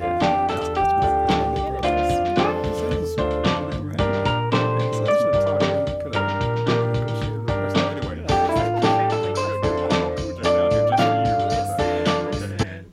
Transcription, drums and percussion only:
0.20 snare, closed hi-hat
0.49 snare, closed hi-hat
0.62 closed hi-hat
0.75 closed hi-hat
1.02 kick, closed hi-hat
1.29 snare, closed hi-hat
1.56 kick, closed hi-hat
1.83 closed hi-hat
1.97 snare
2.10 kick, closed hi-hat
2.24 snare
2.36 snare, closed hi-hat
2.64 kick, closed hi-hat
2.78 closed hi-hat
2.91 kick, closed hi-hat
3.18 kick, closed hi-hat
3.31 closed hi-hat
3.45 snare, closed hi-hat
3.72 kick, closed hi-hat
3.99 kick, closed hi-hat
4.12 snare
4.25 kick, closed hi-hat
4.52 snare, closed hi-hat
4.80 snare, closed hi-hat
4.93 closed hi-hat
5.06 closed hi-hat
5.33 kick, closed hi-hat
5.47 closed hi-hat
5.60 snare, closed hi-hat
5.87 kick, closed hi-hat
6.13 closed hi-hat
6.28 snare
6.41 kick, closed hi-hat
6.55 snare
6.67 snare, closed hi-hat
6.94 kick, closed hi-hat
7.08 closed hi-hat
7.22 kick, closed hi-hat
7.48 kick, closed hi-hat
7.75 snare, closed hi-hat
8.02 kick, closed hi-hat
8.29 kick, closed hi-hat, tambourine
8.43 snare
8.56 kick, closed hi-hat, tambourine
8.82 snare, closed hi-hat, tambourine
9.10 snare, closed hi-hat, tambourine
9.23 closed hi-hat
9.35 closed hi-hat, tambourine
9.63 kick, closed hi-hat, tambourine
9.77 closed hi-hat
9.90 snare, closed hi-hat, tambourine
10.17 kick, closed hi-hat, tambourine
10.43 closed hi-hat, tambourine
10.70 kick, closed hi-hat, tambourine
10.97 snare, closed hi-hat, tambourine
11.25 kick, closed hi-hat, tambourine
11.39 closed hi-hat
11.50 kick, closed hi-hat, tambourine
11.79 kick, closed hi-hat, tambourine
12.06 snare, closed hi-hat, tambourine
12.32 kick, closed hi-hat, tambourine
12.59 kick, closed hi-hat, tambourine

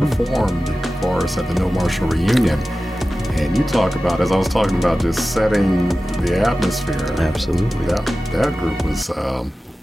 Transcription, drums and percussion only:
0.12 kick, closed hi-hat
0.26 closed hi-hat
0.35 closed hi-hat
0.40 kick, mid tom
0.48 closed hi-hat
0.66 closed hi-hat
0.84 snare, closed hi-hat
1.02 closed hi-hat
1.21 closed hi-hat
1.31 mid tom
1.39 closed hi-hat
1.57 kick, closed hi-hat
1.75 closed hi-hat, mid tom
1.80 closed hi-hat
1.85 closed hi-hat, mid tom
1.89 closed hi-hat
1.93 closed hi-hat
2.11 kick, closed hi-hat
2.29 snare, closed hi-hat
2.47 closed hi-hat
2.65 closed hi-hat
3.01 kick, closed hi-hat
3.12 snare
3.19 closed hi-hat, mid tom
3.25 closed hi-hat
3.30 kick, mid tom
3.37 closed hi-hat
3.56 closed hi-hat
3.74 snare, closed hi-hat
3.91 closed hi-hat
4.10 closed hi-hat
4.20 mid tom
4.33 closed hi-hat
4.46 kick, closed hi-hat
4.64 closed hi-hat, mid tom
4.69 closed hi-hat
4.74 mid tom
4.82 closed hi-hat
5.00 kick, closed hi-hat
5.18 snare, closed hi-hat
5.36 closed hi-hat
5.54 closed hi-hat
5.90 kick, closed hi-hat
6.09 closed hi-hat
6.14 closed hi-hat
6.19 kick
6.23 mid tom
6.27 closed hi-hat
6.45 closed hi-hat
6.63 snare, closed hi-hat
6.81 closed hi-hat
6.87 closed hi-hat
6.93 closed hi-hat
6.99 closed hi-hat
7.09 mid tom
7.17 closed hi-hat
7.35 kick, closed hi-hat
7.53 closed hi-hat, mid tom
7.58 closed hi-hat
7.63 mid tom
7.71 closed hi-hat
7.89 kick, closed hi-hat
8.07 snare, closed hi-hat
8.26 closed hi-hat
8.44 closed hi-hat
8.80 kick, closed hi-hat
8.98 closed hi-hat

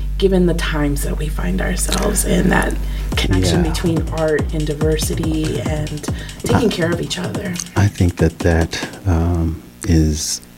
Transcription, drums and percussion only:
3.12 kick, closed hi-hat
3.23 closed hi-hat
3.33 open hi-hat
3.44 closed hi-hat, mid tom
3.54 kick, closed hi-hat
3.65 closed hi-hat
3.75 open hi-hat
3.86 closed hi-hat, mid tom
3.97 kick, closed hi-hat
4.07 closed hi-hat, mid tom
4.18 open hi-hat
4.28 closed hi-hat
4.39 kick, closed hi-hat
4.49 closed hi-hat
4.60 open hi-hat
4.71 closed hi-hat
4.81 kick, closed hi-hat
4.92 closed hi-hat
5.02 kick, open hi-hat
5.13 closed hi-hat, mid tom
5.23 kick, closed hi-hat
5.34 open hi-hat
5.45 mid tom, open hi-hat
5.55 closed hi-hat, mid tom
5.66 kick, closed hi-hat
5.76 closed hi-hat, mid tom
5.87 open hi-hat
5.97 closed hi-hat
6.08 kick, closed hi-hat
6.19 closed hi-hat
6.29 open hi-hat
6.40 closed hi-hat
6.50 kick, closed hi-hat
6.61 closed hi-hat
6.71 open hi-hat
6.82 closed hi-hat, mid tom
6.92 kick, closed hi-hat
7.03 closed hi-hat
7.13 open hi-hat
7.24 closed hi-hat, mid tom
7.35 kick, closed hi-hat
7.45 closed hi-hat, mid tom
7.56 open hi-hat
7.66 closed hi-hat
7.77 kick, closed hi-hat
7.87 closed hi-hat
7.98 open hi-hat
8.09 closed hi-hat
8.19 kick, closed hi-hat
8.30 closed hi-hat
8.40 kick, open hi-hat
8.51 closed hi-hat, mid tom
8.61 kick, closed hi-hat
8.72 open hi-hat
8.83 kick, mid tom, open hi-hat
8.93 closed hi-hat, mid tom

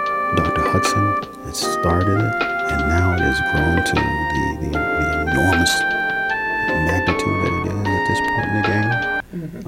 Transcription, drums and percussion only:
0.06 closed hi-hat
0.45 kick, closed hi-hat
0.66 cross-stick
0.84 snare, closed hi-hat
1.23 kick, closed hi-hat
1.62 kick, closed hi-hat
2.01 closed hi-hat
2.20 kick
2.40 snare, closed hi-hat
2.49 closed hi-hat
2.59 closed hi-hat
2.69 closed hi-hat
2.79 closed hi-hat
2.98 kick
3.18 closed hi-hat
3.57 kick, closed hi-hat
3.77 cross-stick
3.95 snare, closed hi-hat
4.35 closed hi-hat
4.73 kick, closed hi-hat
5.13 closed hi-hat
5.32 kick
5.51 snare, closed hi-hat
5.61 closed hi-hat
5.71 closed hi-hat
5.81 closed hi-hat
5.91 closed hi-hat
6.10 kick
6.30 closed hi-hat
6.68 kick, closed hi-hat
6.89 cross-stick
7.07 snare, closed hi-hat
7.46 kick, closed hi-hat
7.85 kick, closed hi-hat
8.24 closed hi-hat
8.43 kick
8.63 snare, closed hi-hat
8.73 closed hi-hat
8.83 closed hi-hat
8.92 closed hi-hat
9.02 closed hi-hat

